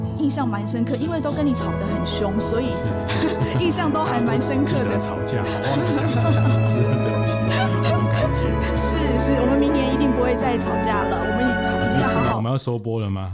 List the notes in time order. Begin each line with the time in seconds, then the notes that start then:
Already playing: A2 E3 A3 E4 C#5 G#5 A5
0.10 E3
0.37 A2 E4 E5
0.71 E3
0.85 A3 E4 C#5
1.04 A3
1.30 E1 E2 B3 G#4 C#5 C#6
1.54 E4 B4
1.60 G#3 E4 B4
1.73 B3 G#4
1.88 G#3 E4 B4
2.10 G#3 B3 E4 G#4 B4 B5
2.30 E4 B4
2.37 G#3 E4 B4
2.48 B3 G#4
2.64 G#3 E4 B4
2.68 E4 B4
2.86 G#3 B3 G#4 A4 A5
2.90 E4 B4
3.06 E4 B4
3.15 G#3 E4 B4
3.25 B3 G#4
3.39 G#3 E4 B4
3.46 E4 B4
3.63 G#1 G#2 B3 G#4 G#5
3.86 E4 B4
3.92 G#3 E4 B4
4.05 B3 G#4
4.16 G#3 E4 B4
4.23 E4 B4
4.39 G#3 B3 E4 F#4 G#4 B4 F#5
4.59 E4 B4
4.65 G#3 E4 B4
4.79 B3 G#4
4.88 G#3 E4 B4
4.99 E4 B4
5.15 G#3 B3 E4 G#4 B4 G#5
5.37 E4 B4
5.41 G#3 E4 B4
5.59 B3 G#4
5.71 G#3 E4 B4
5.79 E4 B4
5.96 A1 A2 E4 G#4 E5 E6
6.21 G#3 C#4 E4 A4 C#5
6.39 E4 G#4
6.50 G#3 E4 C#5
6.59 C#4 A4
6.74 G#3 E4 G#4 C#5 D#5 D#6
6.96 G#3 C#4 E4 A4 C#5
7.13 E4 G#4
7.22 G#3 E4 C#5
7.32 C#4 A4
7.46 G#3 E4 C#5 C#6
7.50 E4 G#4
7.70 G#3 C#4 E4 A4 C#5
7.87 E4 G#4
7.97 G#3 E4 C#5
8.05 C#4 A4
8.20 C#2 C#3 B4 B5
8.24 E4 A4
8.42 A3 C#4 E4 C#5
8.59 E4 A4
8.67 A3 E4 C#5
8.76 C#4 C#5
8.94 A3 E4 A4 C#5 A5
9.13 A3 C#4 C#5
9.17 E4 C#5
9.31 E4 A4
9.42 A3 E4 C#5
9.49 C#4 C#5
9.67 A3 E4 G#4 A4 C#5 G#5
9.84 C#4 C#5
9.92 A3 E4 C#5
10.02 E4 A4
10.15 A3 E4 C#5
10.21 C#4 C#5
10.40 F#1 F#2 A3 A4 A5
10.59 C#4 F#4
10.66 A3 F#4 C#5
10.80 A3 A4
10.92 A3 F#4 C#5
11.01 C#4 F#4
11.20 A3 F#4 A4 C#5 F#5 F#6
11.39 C#4 F#4
11.46 A3 F#4 C#5
11.59 A3 A4
11.72 A3 F#4 C#5
11.76 C#4 F#4
11.96 A3 F#4 A4 C#5 E5 E6
12.13 C#4 F#4
12.24 A3 F#4 C#5